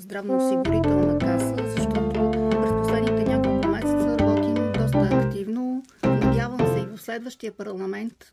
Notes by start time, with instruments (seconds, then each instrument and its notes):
0.29 trombone C4
0.65 upright bass F1, trombone E4, high bongo, high conga, high timbale, claves
0.83 grand piano A3 A4 C5, trombone D4, high bongo, high conga, high timbale
1.03 high bongo, high conga
1.20 upright bass A1, grand piano E3 E4 E5, trombone C4, high conga, high timbale, claves
1.40 high bongo, high conga
1.57 grand piano A3 A4 C5, high bongo, high conga, high timbale
1.76 upright bass D2, trombone A3, high bongo, low bongo, high conga, high timbale, claves
1.95 grand piano F3 F4 F5, high bongo, high conga, high timbale
2.14 grand piano F3 F4 F5, trombone A3, high bongo, high conga
2.33 trombone A3, high bongo, high conga, high timbale
2.51 grand piano A3 A4 C5, high bongo, high conga, high timbale, claves
2.69 upright bass A1, high conga
2.88 grand piano A3 A4 C5, high bongo, high conga, high timbale
3.07 grand piano A3 A4 C5, high bongo, high conga, high timbale, claves
3.26 upright bass G1, trombone C4, high bongo, low bongo, high conga
3.44 grand piano G3 G4 G5, high bongo, high conga, high timbale
3.63 trombone E4, high bongo, high conga, high timbale, claves
3.81 grand piano B3 B4 D5, trombone D4, high bongo, high conga, high timbale
4.00 high bongo, high conga
4.18 upright bass G2, grand piano G3 G4 G5, trombone D4, high conga, high timbale, claves
4.37 high bongo, high conga
4.56 grand piano B3 B4 D5, high bongo, high conga, high timbale
4.74 upright bass C2, high bongo, low bongo, high conga, high timbale, low timbale, claves
4.93 grand piano G3 G4 G5, trombone D4, high bongo, high conga, high timbale
5.11 upright bass C2, trombone C4, grand piano G4 A#4 C5, low bongo, high conga, high timbale, claves
6.03 upright bass C2, trombone C4, grand piano G4 A#4 C5, low bongo, high conga, high timbale, claves
6.21 upright bass C2, trombone C4, grand piano G4 A#4 C5, low bongo, high conga, high timbale, claves
6.59 upright bass F1, grand piano F3 C4 E4 F4 A4 C5, trombone A4, low bongo, low conga, low timbale, claves